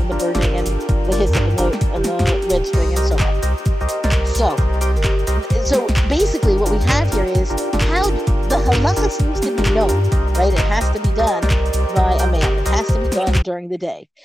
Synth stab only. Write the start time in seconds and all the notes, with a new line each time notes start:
0.12 D4 F4 G4 A#4
0.35 D4 F4 G4 A4
0.89 D4 F4 G4 A#4
1.12 D4 F4 G4 D5
1.35 D4 F4 G4 A#4
1.58 D4 F4 G4 A#4
2.73 G4 A#4 C5 D#5
2.96 G4 A#4 C5 D#5
3.20 G4 A#4 C5 D#5
3.43 G4 A#4 C5 D#5
3.81 G4 A#4 C5 D#5
4.04 G4 A#4 C5 D5
4.58 G4 A#4 C5 D#5
4.81 G4 A#4 C5 G5
5.04 G4 A#4 C5 D#5
5.27 G4 A#4 C5 D#5
6.43 D4 F4 G4 A#4
6.66 D4 F4 G4 A#4
6.89 D4 F4 G4 A#4
7.12 D4 F4 G4 A#4
7.50 D4 F4 G4 A#4
7.73 D4 F4 G4 A4
8.27 D4 F4 G4 A#4
8.50 D4 F4 G4 D5
8.73 D4 F4 G4 A#4
8.97 D4 F4 G4 A#4
9.58 D4 F4 G4 A#4
9.66 D4 F4 G4 A#4
9.89 D4 F4 G4 A#4
10.12 G4 A#4 C5 D#5
10.35 G4 A#4 C5 D#5
10.58 G4 A#4 C5 D#5
10.81 G4 A#4 C5 D#5
11.19 G4 A#4 C5 D#5
11.42 G4 A#4 C5 D5
11.96 G4 A#4 C5 D#5
12.20 G4 A#4 C5 G5
12.43 G4 A#4 C5 D#5
12.66 G4 A#4 C5 D#5